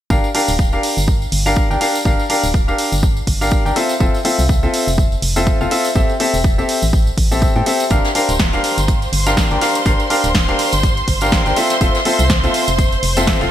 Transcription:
0.10 fm bass G1, grand piano D4 G4 A#4 F5, kick, tambourine
0.24 tambourine
0.35 grand piano D4 G4 A#4 F5, open hi-hat
0.48 fm bass D1, tambourine
0.59 kick, tambourine
0.73 grand piano D4 G4 A#4 F5, tambourine
0.83 open hi-hat
0.97 fm bass G1, tambourine
1.08 kick, tambourine
1.22 tambourine
1.32 fm bass G1, open hi-hat
1.46 grand piano D4 G4 A#4 F5, tambourine
1.56 kick, tambourine
1.70 fm bass G1, grand piano D4 G4 A#4 G5, tambourine
1.81 grand piano D4 G4 A#4 F5, open hi-hat
1.95 tambourine
2.05 fm bass G1, grand piano D4 G4 A#4 F5, kick, tambourine
2.19 tambourine
2.30 grand piano D4 G4 A#4 F5, open hi-hat
2.43 fm bass D1, tambourine
2.54 kick, tambourine
2.68 grand piano D4 G4 A#4 F5, tambourine
2.78 open hi-hat
2.92 fm bass G1, tambourine
3.03 kick, tambourine
3.17 tambourine
3.27 fm bass G1, kick, open hi-hat
3.41 grand piano D4 G4 A#4 F5, tambourine
3.51 kick, tambourine
3.65 fm bass G1, grand piano D4 G4 A#4 G5, tambourine
3.76 grand piano C4 F4 A4 E5, open hi-hat
3.89 tambourine
4.00 fm bass F1, grand piano C4 F4 A4 E5, kick, tambourine
4.14 tambourine
4.25 grand piano C4 F4 A4 E5, open hi-hat
4.39 fm bass C2, tambourine
4.49 kick, tambourine
4.63 grand piano C4 F4 A4 E5, tambourine
4.74 open hi-hat
4.87 fm bass F1, tambourine
4.98 kick, tambourine
5.12 tambourine
5.22 fm bass F1, open hi-hat
5.36 grand piano C4 F4 A4 E5, tambourine
5.47 kick, tambourine
5.61 fm bass F1, grand piano C4 F4 A4 F5, tambourine
5.71 grand piano C4 F4 A4 E5, open hi-hat
5.85 tambourine
5.95 fm bass A1, grand piano C4 G4 A4 E5, kick, tambourine
6.09 tambourine
6.20 grand piano C4 G4 A4 E5, open hi-hat
6.34 fm bass E1, tambourine
6.44 kick, tambourine
6.58 grand piano C4 G4 A4 E5, tambourine
6.69 open hi-hat
6.82 fm bass A1, tambourine
6.93 kick, tambourine
7.07 tambourine
7.18 fm bass A1, kick, open hi-hat
7.31 grand piano C4 G4 A4 E5, tambourine
7.42 kick, tambourine
7.56 fm bass A2, grand piano C4 G4 A4 G5, tambourine
7.66 grand piano C4 G4 A4 E5, open hi-hat
7.80 open hi-hat, tambourine
7.90 fm bass G1, grand piano D4 G4 A#4 F5, violin section C5 C6, kick, closed hi-hat, tambourine
8.05 snare, closed hi-hat, tambourine
8.15 grand piano D4 G4 A#4 F5, closed hi-hat, open hi-hat
8.29 fm bass D1, closed hi-hat, tambourine
8.39 kick, snare, closed hi-hat
8.53 grand piano D4 G4 A#4 F5, closed hi-hat, tambourine
8.64 closed hi-hat, open hi-hat
8.78 fm bass G1, closed hi-hat, tambourine
8.88 kick, closed hi-hat, tambourine
9.02 closed hi-hat, tambourine
9.13 fm bass G1, closed hi-hat, open hi-hat
9.26 grand piano D4 G4 A#4 F5, snare, closed hi-hat, tambourine
9.37 kick, snare, closed hi-hat, tambourine
9.51 fm bass G1, grand piano D4 G4 A#4 G5, closed hi-hat, tambourine
9.61 grand piano D4 G4 A#4 F5, snare, open hi-hat
9.75 closed hi-hat, tambourine
9.85 fm bass G1, grand piano D4 G4 A#4 F5, kick, closed hi-hat, tambourine
10.00 closed hi-hat, tambourine
10.10 grand piano D4 G4 A#4 F5, closed hi-hat, open hi-hat
10.24 fm bass D1, closed hi-hat, tambourine
10.34 kick, snare, closed hi-hat, tambourine
10.48 grand piano D4 G4 A#4 F5, closed hi-hat, tambourine
10.58 closed hi-hat, open hi-hat
10.72 fm bass G1, closed hi-hat, tambourine
10.83 kick, closed hi-hat, tambourine
10.97 closed hi-hat, tambourine
11.08 fm bass G1, kick, closed hi-hat, open hi-hat
11.21 grand piano D4 G4 A#4 F5, closed hi-hat, tambourine
11.32 kick, snare, closed hi-hat, tambourine
11.46 fm bass G1, grand piano D4 G4 A#4 G5, closed hi-hat, tambourine
11.56 grand piano C4 F4 A4 E5, closed hi-hat, open hi-hat
11.70 snare, closed hi-hat, tambourine
11.81 fm bass F1, grand piano C4 F4 A4 E5, kick, closed hi-hat, tambourine
11.95 snare, closed hi-hat, tambourine
12.05 grand piano C4 F4 A4 E5, closed hi-hat, open hi-hat
12.19 fm bass C2, closed hi-hat, tambourine
12.30 kick, snare, closed hi-hat, tambourine
12.44 grand piano C4 F4 A4 E5, closed hi-hat, tambourine
12.54 closed hi-hat, open hi-hat
12.68 fm bass F1, closed hi-hat, tambourine
12.78 kick, closed hi-hat, tambourine
12.92 closed hi-hat, tambourine
13.03 fm bass F1, closed hi-hat, open hi-hat
13.17 grand piano C4 F4 A4 E5, snare, closed hi-hat, tambourine
13.27 kick, snare, closed hi-hat, tambourine
13.41 fm bass F1, grand piano C4 F4 A4 F5, closed hi-hat, tambourine

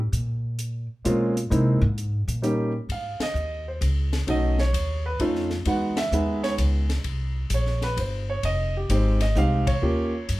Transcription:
Already playing: upright bass A2
0.12 upright bass A#2, closed hi-hat
0.59 closed hi-hat
1.05 upright bass B2, grand piano G#3 A#3 C4 C#4 F4, closed hi-hat
1.37 closed hi-hat
1.50 upright bass C3, grand piano G#3 A#3 C4 D#4 E4, closed hi-hat
1.81 upright bass G#2
1.98 closed hi-hat
2.28 upright bass A#2, closed hi-hat
2.42 grand piano G3 A#3 C#4 D#4 G4, closed hi-hat
2.89 upright bass G#2, grand piano F5, kick, ride
3.19 grand piano D#5, muted upright bass stroke, snare, ride
3.34 upright bass D#2, hi-hat pedal
3.68 grand piano C5
3.81 upright bass C#2, kick, hi-hat pedal, ride
4.13 snare, ride
4.27 upright bass B1, grand piano A3 C#4 D#4 F#4 D#5, kick, ride
4.59 grand piano C#5, snare
4.73 upright bass D#2, kick, hi-hat pedal, ride
5.06 grand piano B4
5.20 upright bass F2, grand piano A3 C#4 D#4 F4, kick, ride
5.35 snare
5.50 snare
5.65 upright bass E2, grand piano G#3 B3 D#4 F#4 F#5, kick, ride
5.97 grand piano E5, snare, ride
6.12 upright bass D#2, grand piano G#3 B3 D#4 G#4, hi-hat pedal
6.44 grand piano C#5, snare, ride
6.58 upright bass C#2, kick, hi-hat pedal, ride
6.90 snare, ride
7.04 upright bass C2, kick, ride
7.50 upright bass A#1, kick, hi-hat pedal, ride
7.54 grand piano C#5
7.66 snare
7.82 grand piano B4, snare, ride
7.97 upright bass G1, grand piano C5, kick, ride
8.30 grand piano C#5
8.43 upright bass F1, grand piano D#5, kick, ride
8.77 grand piano G4
8.89 upright bass G#1, grand piano G#3 C4 D#4 G4 C5, kick, hi-hat pedal, ride
9.20 grand piano D#5, snare, ride
9.35 upright bass C2, grand piano G#3 C4 D#4 G4 F5, kick, hi-hat pedal
9.67 grand piano C#5, kick, ride
9.82 upright bass D#2, grand piano A#3 C#4 F4 G4
10.29 upright bass G2, kick, hi-hat pedal, ride

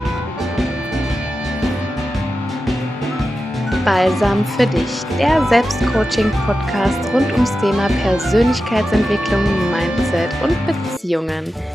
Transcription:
0.04 fingered electric bass E2, overdriven electric guitar G2 F3, harmonica B4, kick, closed hi-hat
0.38 fingered electric bass F2, honky-tonk piano A3 B3 D4 F4 G4, harmonica D5, snare, closed hi-hat
0.57 fingered electric bass D2, overdriven electric guitar G2 E3, kick, snare, closed hi-hat
0.91 fingered electric bass B1, overdriven electric guitar G2 E3, honky-tonk piano A3 C4 D4 E4 F#4, snare, closed hi-hat
1.09 fingered electric bass D2, overdriven electric guitar D3 A3, kick, snare, closed hi-hat
1.44 fingered electric bass D2, snare, closed hi-hat
1.62 fingered electric bass F#2, overdriven electric guitar D3 B3, honky-tonk piano A3 C4 D4 E4 F#4, kick, snare, closed hi-hat
1.96 fingered electric bass D2, overdriven electric guitar D3 B3, snare, closed hi-hat
2.14 fingered electric bass G2, overdriven electric guitar D3 C4, kick, snare, closed hi-hat
2.49 snare, closed hi-hat
2.67 fingered electric bass B2, overdriven electric guitar D3 B3, kick, snare, closed hi-hat
3.01 overdriven electric guitar D3 B3, fingered electric bass D3, honky-tonk piano A3 C4 D4 E4 F#4, snare, closed hi-hat
3.19 overdriven electric guitar D3 A3, fingered electric bass D3, kick, snare, closed hi-hat
3.54 fingered electric bass B2, snare, closed hi-hat
3.72 fingered electric bass F#2, overdriven electric guitar D3 B3, kick, snare, closed hi-hat
4.06 fingered electric bass G2, overdriven electric guitar D3 B3, honky-tonk piano A3 C4 D4 E4 F#4, snare, closed hi-hat
4.23 fingered electric bass B2, overdriven electric guitar D3 C4, kick, snare, closed hi-hat
4.58 fingered electric bass C3, snare, closed hi-hat
4.76 fingered electric bass A2, overdriven electric guitar D3 B3, kick, snare, closed hi-hat
5.10 fingered electric bass F#2, overdriven electric guitar D3 B3, honky-tonk piano A3 B3 D4 F4 G4, snare, closed hi-hat
5.28 fingered electric bass G1, overdriven electric guitar G2 D3, horn section B3 F4 A4 B4, harmonica B4, kick, snare, closed hi-hat
5.63 fingered electric bass G1, harmonica D5, snare, closed hi-hat
5.80 fingered electric bass B1, overdriven electric guitar G2 E3, honky-tonk piano A3 B3 D4 F4 G4, kick, snare, closed hi-hat
6.15 fingered electric bass G1, overdriven electric guitar G2 E3, snare, closed hi-hat
6.33 fingered electric bass C2, overdriven electric guitar G2 F3, harmonica G5, kick, snare, closed hi-hat
6.67 horn section B3 F4 A4 B4, harmonica F5, snare, closed hi-hat
6.85 fingered electric bass E2, overdriven electric guitar G2 E3, kick, snare, closed hi-hat
7.03 harmonica D5
7.18 overdriven electric guitar G2 E3, fingered electric bass G2, honky-tonk piano A3 B3 D4 F4 G4, snare, closed hi-hat
7.37 overdriven electric guitar G2 D3, fingered electric bass G2, harmonica B4, kick, snare, closed hi-hat
7.71 fingered electric bass E2, harmonica D5, snare, closed hi-hat
7.89 fingered electric bass B1, overdriven electric guitar G2 E3, kick, snare, closed hi-hat
8.10 harmonica C5
8.23 fingered electric bass C2, overdriven electric guitar G2 E3, harmonica F5, snare, closed hi-hat
8.41 fingered electric bass E2, overdriven electric guitar G2 F3, harmonica A5, kick, snare, closed hi-hat
8.75 fingered electric bass F2, harmonica D5, snare, closed hi-hat
8.93 fingered electric bass D2, overdriven electric guitar G2 E3, honky-tonk piano A3 B3 D4 F4 G4, kick, snare, closed hi-hat
9.27 fingered electric bass B1, overdriven electric guitar G2 E3, snare, closed hi-hat
9.46 fingered electric bass D2, overdriven electric guitar D3 A3, horn section C4 E4 F#4 C5, kick, snare, closed hi-hat
9.80 fingered electric bass D2, snare, closed hi-hat
9.97 fingered electric bass F#2, overdriven electric guitar D3 B3, honky-tonk piano A3 C4 D4 E4 F#4, kick, snare, closed hi-hat
10.32 fingered electric bass D2, overdriven electric guitar D3 B3, snare, closed hi-hat
10.50 fingered electric bass G2, overdriven electric guitar D3 C4, kick, snare, closed hi-hat
10.84 horn section C4 E4 F#4 C5, snare, closed hi-hat

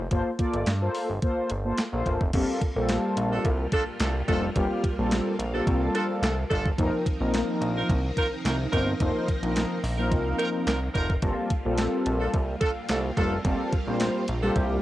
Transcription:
0.11 analog synth bass G1, analog polysynth A#3 F4 A4 C5, kick, closed hi-hat
0.39 analog polysynth A#3 F4 A4 D5, kick, closed hi-hat
0.54 analog synth bass G1, closed hi-hat
0.66 analog synth bass G2, snare, clap, closed hi-hat
0.81 analog polysynth A#3 F4 A4 C5
0.95 open hi-hat
1.09 analog synth bass G1
1.22 analog polysynth A#3 F4 A4 C5, kick, closed hi-hat
1.50 analog synth bass G1, closed hi-hat
1.64 analog polysynth A#3 F4 A4 C5
1.77 snare, clap, closed hi-hat
1.92 analog synth bass A#1, analog polysynth A#3 F4 A4 C5
2.06 analog synth bass G1, kick, closed hi-hat
2.21 analog synth bass F1, kick
2.33 analog synth bass G1, analog polysynth G3 A#3 C4 F4 A4, string machine G3 A#3 F4, kick, closed hi-hat, crash
2.61 kick, closed hi-hat
2.75 analog synth bass A#1, analog polysynth G3 A#3 C4 F4 A4
2.89 snare, clap, closed hi-hat
3.17 analog synth bass A#1, closed hi-hat
3.32 horn section D4 F4 A4
3.45 analog synth bass C2, kick, closed hi-hat
3.72 horn section D4 F4 A4, kick, closed hi-hat
4.00 analog synth bass C2, horn section D4 F4 A4, snare, clap, closed hi-hat
4.28 analog synth bass F1, analog polysynth G3 A#3 C4 F4 A4, horn section D4 F4 A4, kick, closed hi-hat
4.55 analog synth bass G1, analog polysynth G3 A#3 C4 F4 G4, kick, closed hi-hat
4.84 kick, closed hi-hat
4.98 analog synth bass A#1, analog polysynth G3 A#3 C4 F4 A4
5.11 snare, clap, closed hi-hat
5.39 analog synth bass A#1, closed hi-hat
5.53 analog polysynth G3 A#3 C4 F4 A4, horn section D4 F4 A4
5.67 analog synth bass C2, kick, closed hi-hat
5.95 horn section D4 F4 A4, closed hi-hat
6.22 analog synth bass C2, horn section D4 F4 A4, snare, clap, closed hi-hat
6.50 analog synth bass G1, horn section D4 F4 A4, kick, closed hi-hat
6.66 kick
6.78 analog synth bass F1, analog polysynth F3 A#3 C4 D#4 A#4, string machine F3 C4 D#4 A#4, kick, closed hi-hat
7.06 kick, closed hi-hat
7.20 analog synth bass A#1, analog polysynth F3 A#3 C4 D#4 A#4
7.34 snare, clap, closed hi-hat
7.61 analog synth bass A#1, closed hi-hat
7.76 horn section D#4 F4 A#4
7.89 analog synth bass C2, kick, closed hi-hat
8.17 horn section D#4 F4 A#4, kick, closed hi-hat
8.45 analog synth bass C2, horn section D#4 F4 A#4, snare, clap, closed hi-hat
8.72 analog synth bass G1, analog polysynth F3 A#3 C4 D#4 C5, horn section D#4 F4 A#4, kick, closed hi-hat
8.99 analog synth bass F1, analog polysynth F3 A#3 C4 D#4 C5, kick, closed hi-hat
9.28 kick, closed hi-hat
9.42 analog synth bass A#1, analog polysynth F3 A#3 C4 D#4 A#4, closed hi-hat
9.56 snare, clap, closed hi-hat
9.84 analog synth bass A#1, open hi-hat
9.98 analog polysynth F3 A#3 C4 D#4 A#4, horn section D#4 F4 A#4
10.12 analog synth bass C2, kick, closed hi-hat
10.39 horn section D#4 F4 A#4, closed hi-hat
10.67 analog synth bass C2, horn section D#4 F4 A#4, snare, clap, closed hi-hat
10.95 analog synth bass F1, horn section D#4 F4 A#4, kick, closed hi-hat
11.10 kick
11.22 analog synth bass G1, analog polysynth G3 A#3 C4 F4 A4, string machine G3 A#3 F4, kick, closed hi-hat
11.50 kick, closed hi-hat
11.65 analog synth bass A#1, analog polysynth G3 A#3 C4 F4 A4
11.78 snare, clap, closed hi-hat
12.06 analog synth bass A#1, closed hi-hat
12.20 horn section D4 F4 A4
12.34 analog synth bass C2, kick, closed hi-hat
12.61 horn section D4 F4 A4, kick, closed hi-hat
12.89 analog synth bass C2, horn section D4 F4 A4, snare, clap, closed hi-hat
13.17 analog synth bass F1, analog polysynth G3 A#3 C4 F4 A4, horn section D4 F4 A4, kick, closed hi-hat
13.44 analog synth bass G1, analog polysynth G3 A#3 C4 F4 A4, kick, closed hi-hat
13.73 kick, closed hi-hat
13.87 analog synth bass A#1, analog polysynth G3 A#3 C4 F4 C5
14.00 snare, clap, closed hi-hat
14.28 analog synth bass A#1, closed hi-hat
14.42 analog polysynth G3 A#3 C4 F4 G4, horn section D4 F4 A4
14.56 analog synth bass C2, kick, closed hi-hat

